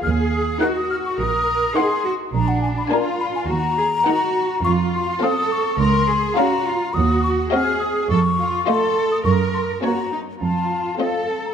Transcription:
<<
  \new Staff \with { instrumentName = "Flute" } { \time 4/4 \key bes \minor \tempo 4 = 104 f'''8 ees'''8 ges'''16 ees'''16 f'''16 des'''16 ees'''4 c'''8. r16 | bes''16 ges''16 aes''16 ces'''16 bes''8 ces'''16 aes''16 bes''2 | des'''8 c'''8 ees'''8 des'''8 c'''4 bes''4 | ees'''8 des'''8 f'''8 ees'''8 des'''4 c'''8. ees'''16 |
des'''8 c'''8 bes''8. r16 a''4 f''8 a''16 bes''16 | }
  \new Staff \with { instrumentName = "Violin section" } { \time 4/4 \key bes \minor r4 ges''4 r4 ges''4 | r4 aes''4 r4 ges''4 | r4 f''4 r4 f''4 | r4 ees''4 r4 ees''4 |
r4 des''4 r4 ees''4 | }
  \new Staff \with { instrumentName = "Violin section" } { \time 4/4 \key bes \minor r4 bes'4 r4 bes'4 | r4 bes'4 r4 bes'4 | r4 a'4 r4 f'4 | r4 ges'4 r4 f'4 |
r4 des'4 r4 f'4 | }
  \new Staff \with { instrumentName = "Cello section" } { \time 4/4 \key bes \minor aes'4 ges'4 bes'4 aes'8 ges'8 | d'4 f'4 ges'8 aes'8 ges'4 | f'4 a'4 bes'8 aes'8 ges'8 f'8 | ges'4 aes'4 a'8 f'8 a'4 |
bes'4 ges'8 ees'8 f'4 a'4 | }
  \new Staff \with { instrumentName = "Viola section" } { \time 4/4 \key bes \minor r4 ees'4 r4 ees'4 | r4 d'4 r4 ees'4 | r4 c'4 r4 des'4 | r4 c'4 r4 a4 |
r4 bes4 r4 c'4 | }
  \new Staff \with { instrumentName = "Double bass section" } { \clef bass \time 4/4 \key bes \minor ees,4 r4 bes,,4 r4 | bes,,4 r4 ees,4 r4 | f,4 r4 des,4 r4 | ees,4 r4 f,4 r4 |
ges,4 r4 f,4 r4 | }
>>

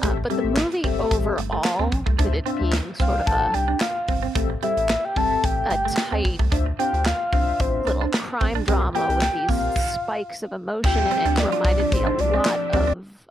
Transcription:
<<
  \new Staff \with { instrumentName = "Soft synth lead" } { \time 4/4 \key d \minor \tempo 4 = 111 r1 | r4. f''8 a''8 g''8 f''8. r16 | r8 e''8. g''16 a''8 g''4. r8 | r8 g''8 f''8 f''8 c''4 r4 |
r8 g''4 f''4. r4 | g''4 d''4 c''8 d''4 d''8 | }
  \new Staff \with { instrumentName = "Analog polysynth" } { \time 4/4 \key d \minor <c' g' a' e''>8 <c' g' a' e''>8 r8 <c' g' a' e''>4 r4. | <d' f' c'' e''>8 <d' f' c'' e''>8 r8 <d' f' c'' g''>4 r4. | <c' g' a' e''>8 <c' g' a' e''>8 r8 <c' g' a' e''>4 r4. | <d' f' c'' e''>8 <d' f' c'' f''>8 r8 <d' f' c'' e''>4 r4. |
<c' g' bes' f''>8 <c' g' bes' g''>8 r8 <c' g' bes' f''>8 r2 | <c' f' g' e''>4 r2 r8 <c' f' g' e''>8 | }
  \new Staff \with { instrumentName = "String machine" } { \time 4/4 \key d \minor r1 | r1 | r1 | r1 |
r1 | <f c' g' e''>1 | }
  \new Staff \with { instrumentName = "Clean electric guitar" } { \time 4/4 \key d \minor a16 r16 g16 r8. g16 r8. a16 a16 r16 c'16 r16 a16 | d'16 r16 c'16 r8. c'16 r8. d'16 d'16 r8 c'16 c'16 | a16 r16 g16 r8. g16 r8. a16 a16 r16 c'16 r16 a16 | d'16 r16 c'16 r8. c'16 r8. d'16 d'16 r8 c'16 d'16 |
c'16 r16 bes16 r8. bes16 r2 r16 | r8 c'16 d'16 r16 f'16 r16 d'16 r16 d'16 r16 c'16 r8 c'16 c'16 | }
  \new Staff \with { instrumentName = "Analog synth bass" } { \clef bass \time 4/4 \key d \minor a,,8 r16 a,,8 r16 g,,8 a,,8 g,,8 r16 d,16 bes,,16 c,16 | d,8 r16 d,8 r16 c,8 a,,8 c,8 r8 g,,8 | a,,8 r16 a,,8 r16 g,,8 a,,8 g,,8 r16 d,16 bes,,16 c,16 | d,8 r16 d,8 r16 c,8 a,,8 c,8 r8 bes,,8 |
c,8 r16 c,8 r16 bes,,8 r2 | d,8 r16 d,8 r16 c,8 a,,8 c,8 r8 d,8 | }
  \new DrumStaff \with { instrumentName = "Drums" } \drummode { \time 4/4 <hh bd>8 hh8 <hc hh sn>16 hh16 <hho bd>8 <hh bd>8 hh8 <hc hh sn>8 <hh bd>16 bd16 | <hh bd>8 hh8 <hc hh sn>8 <hho bd>8 <hh bd>8 hh8 <hc hh sn>8 <hho bd>8 | <hh bd>8 hh16 hh16 <hc hh sn>8 <hho bd>8 <hh bd>8 hh8 <hc hh sn>8 <hho bd>16 bd16 | <hh bd>8 hh16 hh16 <hc hh sn>8 <hho bd>8 <hh bd>8 hh8 <hc hh sn>8 <hho bd>8 |
<hh bd>8 hh16 hh16 <hc hh sn>8 <hho bd>8 <cymc bd>4 r4 | <cymc bd>8 hh16 hh16 <hc hh sn>16 hh16 <hho bd>8 <hh bd>8 hh8 <hc hh sn>8 <hho bd>8 | }
>>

